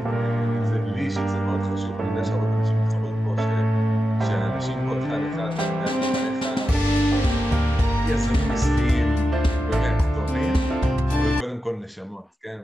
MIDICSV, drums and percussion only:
0, 0, Header, 1, 2, 480
1, 0, Start_track
1, 0, Tempo, 552486
1, 51, Time_signature, 4, 2, 24, 8
1, 9909, End_track
2, 0, Start_track
2, 0, Title_t, "Drums"
2, 4852, Note_on_c, 9, 38, 45
2, 4939, Note_off_c, 9, 38, 0
2, 5091, Note_on_c, 9, 38, 59
2, 5178, Note_off_c, 9, 38, 0
2, 5225, Note_on_c, 9, 38, 46
2, 5312, Note_off_c, 9, 38, 0
2, 5331, Note_on_c, 9, 38, 70
2, 5418, Note_off_c, 9, 38, 0
2, 5570, Note_on_c, 9, 38, 71
2, 5657, Note_off_c, 9, 38, 0
2, 5704, Note_on_c, 9, 38, 75
2, 5791, Note_off_c, 9, 38, 0
2, 5808, Note_on_c, 9, 49, 80
2, 5810, Note_on_c, 9, 36, 105
2, 5895, Note_off_c, 9, 49, 0
2, 5897, Note_off_c, 9, 36, 0
2, 6046, Note_on_c, 9, 42, 66
2, 6133, Note_off_c, 9, 42, 0
2, 6286, Note_on_c, 9, 42, 60
2, 6290, Note_on_c, 9, 38, 88
2, 6293, Note_on_c, 9, 36, 94
2, 6373, Note_off_c, 9, 42, 0
2, 6377, Note_off_c, 9, 38, 0
2, 6380, Note_off_c, 9, 36, 0
2, 6530, Note_on_c, 9, 42, 72
2, 6531, Note_on_c, 9, 43, 59
2, 6617, Note_off_c, 9, 42, 0
2, 6618, Note_off_c, 9, 43, 0
2, 6768, Note_on_c, 9, 36, 96
2, 6768, Note_on_c, 9, 42, 77
2, 6855, Note_off_c, 9, 36, 0
2, 6855, Note_off_c, 9, 42, 0
2, 7009, Note_on_c, 9, 42, 70
2, 7096, Note_off_c, 9, 42, 0
2, 7144, Note_on_c, 9, 38, 30
2, 7145, Note_on_c, 9, 42, 39
2, 7231, Note_off_c, 9, 38, 0
2, 7232, Note_off_c, 9, 42, 0
2, 7243, Note_on_c, 9, 42, 71
2, 7247, Note_on_c, 9, 38, 98
2, 7249, Note_on_c, 9, 36, 104
2, 7330, Note_off_c, 9, 42, 0
2, 7334, Note_off_c, 9, 38, 0
2, 7336, Note_off_c, 9, 36, 0
2, 7487, Note_on_c, 9, 43, 63
2, 7488, Note_on_c, 9, 42, 63
2, 7574, Note_off_c, 9, 43, 0
2, 7575, Note_off_c, 9, 42, 0
2, 7620, Note_on_c, 9, 43, 70
2, 7621, Note_on_c, 9, 42, 53
2, 7707, Note_off_c, 9, 43, 0
2, 7708, Note_off_c, 9, 42, 0
2, 7724, Note_on_c, 9, 42, 94
2, 7727, Note_on_c, 9, 36, 104
2, 7811, Note_off_c, 9, 42, 0
2, 7814, Note_off_c, 9, 36, 0
2, 7961, Note_on_c, 9, 42, 63
2, 8048, Note_off_c, 9, 42, 0
2, 8201, Note_on_c, 9, 42, 69
2, 8205, Note_on_c, 9, 38, 88
2, 8209, Note_on_c, 9, 36, 88
2, 8288, Note_off_c, 9, 42, 0
2, 8292, Note_off_c, 9, 38, 0
2, 8296, Note_off_c, 9, 36, 0
2, 8445, Note_on_c, 9, 42, 67
2, 8445, Note_on_c, 9, 43, 56
2, 8532, Note_off_c, 9, 42, 0
2, 8532, Note_off_c, 9, 43, 0
2, 8681, Note_on_c, 9, 42, 83
2, 8684, Note_on_c, 9, 36, 99
2, 8768, Note_off_c, 9, 42, 0
2, 8771, Note_off_c, 9, 36, 0
2, 8924, Note_on_c, 9, 42, 67
2, 9011, Note_off_c, 9, 42, 0
2, 9060, Note_on_c, 9, 42, 44
2, 9147, Note_off_c, 9, 42, 0
2, 9160, Note_on_c, 9, 42, 74
2, 9164, Note_on_c, 9, 38, 96
2, 9167, Note_on_c, 9, 36, 109
2, 9247, Note_off_c, 9, 42, 0
2, 9251, Note_off_c, 9, 38, 0
2, 9254, Note_off_c, 9, 36, 0
2, 9404, Note_on_c, 9, 43, 64
2, 9405, Note_on_c, 9, 36, 92
2, 9405, Note_on_c, 9, 42, 64
2, 9491, Note_off_c, 9, 43, 0
2, 9492, Note_off_c, 9, 36, 0
2, 9492, Note_off_c, 9, 42, 0
2, 9538, Note_on_c, 9, 43, 68
2, 9625, Note_off_c, 9, 43, 0
2, 9643, Note_on_c, 9, 42, 88
2, 9730, Note_off_c, 9, 42, 0
2, 9881, Note_on_c, 9, 42, 62
2, 9909, Note_off_c, 9, 42, 0
2, 9909, End_track
0, 0, End_of_file